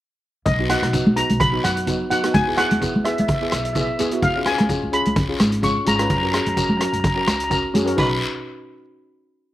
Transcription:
0.46 B1 D#5, kick, closed hi-hat, long guiro
0.59 B3 D#4 F#4
0.69 B3 D#4 F#4 F#5, cross-stick, closed hi-hat
0.82 B1, cross-stick, closed hi-hat
0.93 B3 D#4 F#4, kick, closed hi-hat, short guiro
1.06 B1
1.16 B3 D#4 F#4 A#5, closed hi-hat
1.29 B1, closed hi-hat
1.40 B5, kick, closed hi-hat, long guiro
1.52 B3 D#4 F#4
1.64 F#2 F#5, cross-stick, closed hi-hat, short guiro
1.77 closed hi-hat
1.86 B3 D#4 F#4, kick, closed hi-hat, short guiro
2.10 F#2 B3 D#4 F#4 F#5, closed hi-hat, short guiro
2.23 B3 D#4 F#4, cross-stick, closed hi-hat
2.34 E2 G#5, kick, closed hi-hat, long guiro
2.47 B3 E4 G#4
2.57 B3 E4 G#4 F#5, cross-stick, closed hi-hat
2.71 E2, closed hi-hat
2.81 B3 E4 G#4, kick, closed hi-hat, short guiro
2.95 E2
3.04 B3 E4 G#4 E5, cross-stick, closed hi-hat
3.13 E5
3.18 E2 E5, closed hi-hat
3.28 E5, kick, closed hi-hat, long guiro
3.34 E5
3.41 B3 E4 G#4 E5
3.50 B1 E5, cross-stick, closed hi-hat, short guiro
3.58 E5
3.65 E5, closed hi-hat
3.73 B3 E4 G#4 E5, kick, closed hi-hat, short guiro
3.81 E5
3.99 D#2 B3 E4 G#4, closed hi-hat, short guiro
4.11 B3 E4 F#4, closed hi-hat
4.22 C#2 F5, kick, closed hi-hat, long guiro
4.36 C#4 F4 G#4
4.46 C#4 F4 G#4 G#5, cross-stick, closed hi-hat
4.58 C#2, cross-stick, closed hi-hat
4.68 C#4 F4 G#4, kick, closed hi-hat, short guiro
4.83 C#2
4.92 C#4 F4 G#4 B5, closed hi-hat
5.05 C#2, closed hi-hat
5.16 kick, closed hi-hat, long guiro
5.28 C#4 F4 G#4
5.40 G#1, cross-stick, closed hi-hat, short guiro
5.52 closed hi-hat
5.62 C#4 F4 G#4 C#6, kick, closed hi-hat, short guiro
5.85 G#1 C#4 F4 G#4 A#5, closed hi-hat, short guiro
5.96 C#4 F4 A#5, cross-stick, closed hi-hat
6.00 B4 A#5
6.10 F#2 A#5, kick, closed hi-hat, long guiro
6.18 A#5
6.22 C#4 F#4 A#4 A#5
6.32 C#4 F#4 G#4 A#5, cross-stick, closed hi-hat
6.41 A#5
6.46 F#2 A#5, closed hi-hat
6.55 C#4 F#4 A#4 A#5, kick, closed hi-hat, short guiro
6.63 A#5
6.69 F#2 A#5
6.77 C#4 F#4 A#4 A#5, cross-stick, closed hi-hat
6.85 A#5
6.93 F#2 A#5, closed hi-hat
7.00 A#5
7.04 A#5, kick, closed hi-hat, long guiro
7.15 C#4 F#4 A#4 A#5
7.21 A#5
7.27 C#2 A#5, cross-stick, closed hi-hat, short guiro
7.36 A#5
7.40 closed hi-hat
7.44 A#5
7.50 C#4 F#4 A#4 A#5, kick, closed hi-hat, short guiro
7.74 F#2 C#4 F#4 G#4, closed hi-hat, short guiro
7.84 C#4 F#4 A#4, closed hi-hat
7.97 B1 D#4 F#4 B4 B5, kick, splash, long guiro

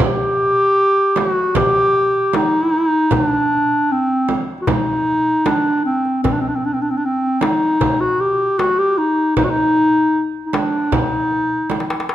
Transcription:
0.00 G4, darbuka dum
1.16 G4, darbuka tek, frame drum
1.30 F#4
1.55 G4, frame drum, darbuka dum
1.96 darbuka ka
2.33 D#4, darbuka tek, frame drum
2.54 darbuka ka
2.74 darbuka ka
2.93 darbuka ka
3.11 D#4, frame drum, darbuka dum
3.24 D4
3.92 C4
4.29 frame drum
4.61 F#4
4.67 D#4, darbuka dum, frame drum
5.07 darbuka ka
5.46 D4, darbuka tek, frame drum
5.66 darbuka ka
5.85 C4, darbuka ka
6.05 darbuka ka
6.24 C4, frame drum, darbuka dum
6.32 D4
6.41 C4
6.48 D4
6.55 C4
6.65 D4
6.73 C4
6.81 D4
6.90 C4
6.97 D4
7.05 C4
7.41 D#4, darbuka tek, frame drum
7.81 darbuka dum, frame drum
8.01 F#4
8.20 G4, darbuka ka
8.58 F#4, darbuka tek, frame drum
8.79 G4
8.98 D#4, darbuka ka
9.18 darbuka ka
9.37 D#4, frame drum, darbuka dum
9.44 F#4
9.50 D#4
9.76 darbuka ka
10.15 darbuka ka
10.46 D#4
10.53 D4, darbuka tek, frame drum
10.92 D#4, frame drum, darbuka dum
11.31 darbuka ka
11.70 darbuka tek, frame drum
11.80 darbuka ka
11.90 darbuka tek
12.00 darbuka ka
12.09 darbuka tek

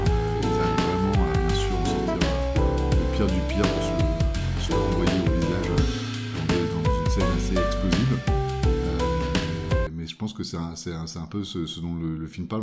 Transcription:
0.05 A1 G#4, kick, ride, maracas
0.27 maracas
0.40 C#3 F#3 B3 E4 A4, ride, maracas
0.63 snare, maracas
0.78 B1, snare, hi-hat pedal, ride, low conga, maracas
0.99 maracas
1.12 G4, kick, ride, low conga, maracas
1.34 kick, ride, maracas
1.49 G1, ride, high conga, maracas
1.71 F#4, maracas
1.84 A1 C#3 F#3 B3 E4 A4, ride, maracas
2.06 E4, high conga, maracas
2.21 B1 C#4, snare, hi-hat pedal, ride, maracas
2.42 maracas
2.55 C2 E3 A3 C4 D4 G4 B4, kick, ride, low conga, maracas
2.77 B3, ride, maracas
2.92 C4, kick, ride, maracas
3.13 maracas
3.29 D4, ride, maracas
3.49 E4, ride, maracas
3.62 F#1 E3 A3 D4 G4 B4, snare, hi-hat pedal, ride, low conga, maracas
3.84 high conga, maracas
3.98 kick, ride, high conga, low conga, maracas
4.20 kick, ride, maracas
4.35 F1, ride, high conga, maracas
4.56 snare, maracas
4.69 G1 E3 A3 D4 G4 B4, ride, maracas
4.92 ride, high conga, maracas
5.06 A1 G4 E5, snare, hi-hat pedal, ride, maracas
5.27 E4 C5, kick, high conga, maracas
5.42 G1 D4 B4, ride, low conga, maracas
5.62 C4 A4, ride, maracas
5.77 A1 C#3 B3 G#4, kick, crash, ride, maracas
5.98 maracas
6.14 ride, maracas
6.35 snare, maracas
6.49 G#1 A4, snare, hi-hat pedal, ride, low conga, maracas
6.70 maracas
6.83 B4, kick, ride, low conga, maracas
7.05 kick, ride, maracas
7.20 G1 F#3 A3 B3 C#5, ride, high conga, maracas
7.41 maracas
7.55 D5, ride, maracas
7.76 high conga, maracas
7.92 B1, snare, hi-hat pedal, ride, maracas
8.12 maracas
8.27 C2 G4, kick, ride, low conga, maracas
8.48 ride, maracas
8.62 D3 E3 B3 A4, kick, ride, maracas
8.84 maracas
8.99 B4, ride, maracas
9.20 snare, maracas
9.34 F#1, snare, hi-hat pedal, ride, low conga, maracas
9.55 maracas
9.69 C5, kick, ride, low conga, maracas

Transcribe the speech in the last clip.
Euh, ils arrivent vraiment à bien sûr en sortir euh, le pire du pire pour se le, se le renvoyer au visage dans, des, dans une scène assez explosive. mais je pense que c'est un, un, un, peu ce, dont le, film parle.